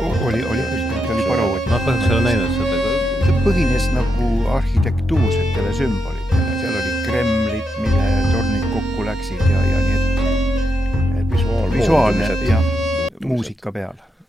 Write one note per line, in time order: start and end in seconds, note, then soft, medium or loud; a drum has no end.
0.00 0.12 A#3 medium
0.00 0.15 A#4 medium
0.10 1.63 D#2 medium
0.10 0.18 C4 medium
0.10 0.94 C5 medium
0.10 frame drum medium
0.10 darbuka dum medium
0.19 0.27 C4 medium
0.28 0.34 C4 medium
0.28 darbuka ka soft
0.35 0.40 C4 soft
0.42 0.48 C4 medium
0.49 0.56 C4 medium
0.49 darbuka ka soft
0.58 0.65 C4 medium
0.71 0.90 C4 medium
0.89 1.02 C#4 medium
0.89 0.97 C#5 medium
0.89 darbuka tek medium
0.89 frame drum medium
0.96 1.05 D#5 medium
1.03 1.66 C#4 medium
1.03 1.67 C#5 loud
1.09 darbuka ka soft
1.29 darbuka ka soft
1.66 2.03 F1 medium
1.66 2.43 C4 medium
1.66 2.47 C5 medium
1.66 frame drum medium
1.66 darbuka dum medium
1.87 darbuka ka soft
2.05 3.18 F1 medium
2.05 darbuka dum medium
2.05 frame drum medium
2.44 2.50 C#4 medium
2.44 3.24 C#5 medium
2.44 darbuka tek medium
2.44 frame drum medium
2.51 2.58 C#4 medium
2.59 2.65 C#4 medium
2.66 2.74 C#4 medium
2.75 2.80 C#4 medium
2.82 2.86 C#4 medium
2.82 darbuka ka soft
2.87 2.96 C#4 medium
3.01 3.20 C#4 medium
3.01 darbuka ka soft
3.21 4.73 F1 medium
3.21 3.34 C4 medium
3.21 3.30 C5 medium
3.21 frame drum medium
3.21 darbuka dum medium
3.29 3.38 C#5 medium
3.35 3.40 C4 medium
3.35 4.02 C5 medium
3.41 3.48 C4 soft
3.41 darbuka ka soft
3.49 3.54 C4 medium
3.55 3.61 C4 medium
3.62 3.69 C4 medium
3.62 darbuka ka soft
3.70 3.77 C4 medium
3.78 3.87 C4 medium
3.96 4.35 A#3 medium
3.96 darbuka tek medium
3.96 frame drum medium
4.01 4.38 A#4 medium
4.19 darbuka ka soft
4.37 4.73 A#3 medium
4.37 4.74 A#4 medium
4.37 darbuka ka soft
4.77 5.12 F1 medium
4.77 frame drum medium
4.77 darbuka dum medium
4.96 darbuka ka soft
5.14 6.27 F1 medium
5.14 5.53 A3 medium
5.14 5.57 A4 medium
5.14 frame drum medium
5.14 darbuka dum medium
5.53 6.33 A#3 medium
5.53 6.31 A#4 medium
5.53 darbuka tek medium
5.53 frame drum medium
5.94 darbuka ka soft
6.12 darbuka ka soft
6.32 7.82 D#2 medium
6.32 6.39 C4 medium
6.32 7.10 C5 loud
6.32 darbuka dum medium
6.32 frame drum medium
6.40 6.46 C4 soft
6.47 6.54 C4 medium
6.47 darbuka ka soft
6.55 6.60 C4 soft
6.61 6.68 C4 soft
6.70 6.76 C4 soft
6.70 darbuka ka soft
6.78 6.83 C4 soft
6.85 6.91 C4 soft
6.92 7.00 C4 soft
7.08 7.46 C#4 medium
7.08 7.50 C#5 medium
7.08 darbuka tek medium
7.08 frame drum medium
7.29 darbuka ka soft
7.48 7.60 D#5 medium
7.48 darbuka ka soft
7.58 7.68 C#5 medium
7.66 7.75 C5 medium
7.73 7.86 C#5 medium
7.85 8.22 F1 medium
7.85 7.97 C4 medium
7.85 7.94 C5 medium
7.85 frame drum medium
7.85 darbuka dum medium
7.93 8.01 C#5 medium
7.98 8.64 C4 medium
7.98 8.64 C5 medium
8.05 darbuka ka soft
8.24 9.37 F1 medium
8.24 darbuka dum medium
8.24 frame drum medium
8.45 darbuka ka soft
8.62 9.35 A#3 medium
8.62 9.38 A#4 medium
8.62 darbuka tek medium
8.62 frame drum medium
9.21 darbuka ka soft
9.32 9.39 C#4 soft
9.39 10.91 F1 medium
9.39 10.16 C4 medium
9.39 10.20 C5 medium
9.39 frame drum medium
9.39 darbuka dum medium
9.60 darbuka ka soft
10.17 10.24 C#4 medium
10.17 10.58 C#5 medium
10.17 darbuka tek medium
10.17 frame drum medium
10.25 10.32 D#4 medium
10.32 10.56 C#4 medium
10.55 10.92 C4 medium
10.55 10.95 C5 medium
10.55 darbuka ka soft
10.93 11.30 F1 medium
10.93 darbuka dum medium
10.93 frame drum medium
11.13 darbuka ka soft
11.32 12.46 F1 medium
11.32 11.63 A#3 medium
11.32 11.73 A#4 medium
11.32 darbuka dum medium
11.32 frame drum medium
11.67 11.73 A#3 soft
11.67 darbuka tek medium
11.71 12.49 C4 medium
11.71 12.49 C5 medium
11.71 frame drum medium
12.10 darbuka ka soft
12.29 darbuka ka soft
12.48 13.09 D#2 medium
12.48 13.09 C#4 medium
12.48 13.09 C#5 medium
12.48 darbuka dum medium
12.48 frame drum medium
12.68 darbuka ka soft
12.88 darbuka ka soft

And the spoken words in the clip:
oli, oli küll jah, ta oli paroodia. ma kahjuks ei ole näinud seda. ta põhines nagu arhitektuursetele sümbolitele, seal oli Kremlid, mille tornid kokku läksid ja, ja nii edasi. visuaal, visuaalne jah, muusika peal